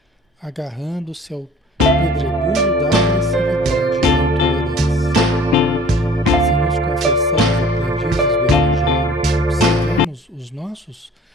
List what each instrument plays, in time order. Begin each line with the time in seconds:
1.80 fingered electric bass D2, clean electric guitar D3 C4 F4 A4, tonewheel organ C4 F4 A4 D5, kick, closed hi-hat
1.86 clean electric guitar F5
2.37 clean electric guitar E5
2.55 clean electric guitar D5, closed hi-hat
2.91 fingered electric bass A1, clean electric guitar C4 F4 A4 D5, snare, closed hi-hat
3.33 clean electric guitar C5
3.65 kick, closed hi-hat
3.71 clean electric guitar C5
4.03 fingered electric bass D2, clean electric guitar D3 C4 F4 A4, kick, closed hi-hat
4.08 clean electric guitar A4
4.40 clean electric guitar C4 F4 A4
4.77 fingered electric bass D2, closed hi-hat
5.14 fingered electric bass A1, clean electric guitar C4 F4 A4, snare, closed hi-hat
5.52 clean electric guitar D3 C4 F4 A4
5.89 fingered electric bass A1, kick, closed hi-hat
6.25 fingered electric bass D2, clean electric guitar D3 C4 F4 A4, tonewheel organ F4 A4 C5 D5, kick, closed hi-hat
6.34 clean electric guitar F5
7.01 closed hi-hat
7.05 clean electric guitar D5
7.37 fingered electric bass A1, clean electric guitar C4 F4 A4, snare, closed hi-hat
8.12 kick, closed hi-hat
8.19 clean electric guitar D5
8.49 fingered electric bass D2, clean electric guitar D3 C4 F4 A4, kick, closed hi-hat
8.53 clean electric guitar F5
8.87 clean electric guitar C4 F4 A4
9.23 fingered electric bass D2, closed hi-hat
9.60 fingered electric bass A1, clean electric guitar C4 F4 A4, snare, closed hi-hat
9.98 clean electric guitar D3 C4 F4 A4